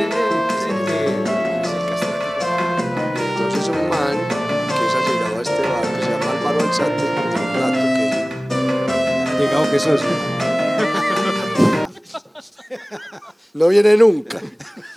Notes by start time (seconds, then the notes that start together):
Already playing: E2 E3 E4 A4 E5
0.11 A#3 C5, high conga, high timbale, maracas
0.30 E3 E4 E5, high conga, maracas
0.49 high conga, high timbale, low timbale, maracas
0.68 A1 G3 A3 G4 A4 C#5, high conga, maracas
0.87 E3 E4 E5, high conga, high timbale, maracas
1.05 G3 G4 A4, high conga, high timbale, maracas
1.25 D2 C#4 E5, high conga, low timbale, maracas
1.44 F3 F4 F5, high conga, low timbale, maracas
1.64 F3 A3 F4 D5 F5, high conga, high timbale, maracas
1.83 high conga, maracas
2.02 A3 A4 C5, high conga, high timbale, low timbale, maracas
2.21 D2, high conga, high timbale, maracas
2.40 F3 A3 F4 C5 F5, high conga, maracas
2.58 F3 F4 F5, high conga, high timbale, maracas
2.77 C2 F3 B4, high conga, low timbale, maracas
2.96 D#3 D#4 D#5, high conga, high timbale, maracas
3.16 G3 A#4, high conga, high timbale, maracas
3.36 G3 G4 A#4, high conga, maracas
3.54 D#3 G4, high conga, high timbale, low timbale, maracas
3.73 F2 D#3 F3 D#4 A4 D#5, high conga, high timbale, maracas
3.92 high conga, low conga, high timbale, maracas
4.11 B1 A3 A4 C5, high conga, maracas
4.30 A#1 A3 D5, high conga, high timbale, low timbale, maracas
4.49 D3 D4 D5, high conga, high timbale, maracas
4.68 D3 A3 D4 C5 D5, high conga, high timbale, maracas
4.88 high conga, maracas
5.07 F3 F4 A4, high conga, high timbale, low timbale, maracas
5.26 F2, high conga, high timbale, maracas
5.46 D3 F3 D4 A#4 D5, high conga, maracas
5.64 D3 D4 D5, high conga, high timbale, maracas
5.83 A#1 F3 A4, high conga, low timbale, maracas
6.02 D3 D4 D5, high conga, high timbale, maracas
6.22 A#3 D5, high conga, high timbale, maracas
6.40 F3 F4 G#4, high conga, maracas
6.59 G#3 C5, high conga, high timbale, low timbale, maracas
6.78 A#2 D3 F3 D4 A#4 D5, high conga, high timbale, maracas
6.98 high conga, low conga, maracas
7.17 A#2 F3 F4 G#4, high conga, low conga, low timbale, maracas
7.35 A2 D4 F5, high conga, low timbale, maracas
7.54 C3 C4 C5, low timbale, maracas
7.73 C3 C4 C5 E5, high conga, high timbale, maracas
7.93 high conga, maracas
8.12 E3 E4 G4, high conga, high timbale, low timbale, maracas
8.31 C2, high conga, high timbale, maracas
8.50 C3 B3 C4 C5 D5, high conga, maracas
8.69 C3 C4 C5, high conga, high timbale, maracas
8.88 F2 C4 E5, high conga, low timbale, maracas
9.07 C3 C4 C5, high conga, high timbale, maracas
9.26 C4 D#5, high conga, high timbale, maracas
9.45 D#3 D#4 F4, high conga, maracas
9.64 high conga, high timbale, low timbale, maracas
9.83 A#1 D3 D4 D5, high conga, high timbale, maracas
10.01 A#3 D5, high conga, low conga, high timbale, maracas
10.21 C2 F3 F4 G#4, high conga, maracas
10.40 D#2 C4 E5, high conga, high timbale, low timbale, maracas
10.59 D#3 D#4 D#5, high conga, high timbale, maracas
10.78 D#3 A#3 D#4 D5, high conga, high timbale, maracas
10.97 high conga, maracas
11.16 G3 G4 A#4, high conga, high timbale, low timbale, maracas
11.36 A#1, high conga, high timbale, maracas
11.55 D#3 G3 D#4 C5 D#5, high conga, maracas
11.73 D#3 G3 D#4 A#4 D#5, high conga, high timbale, maracas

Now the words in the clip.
Ese es, take el de, easy". es el castrati por allá arriba. Y entonces un man que es allegado a este bar, que se llama Álvaro Alzate, dio un dato que dijo, Tan allegado que socio. no viene nunca,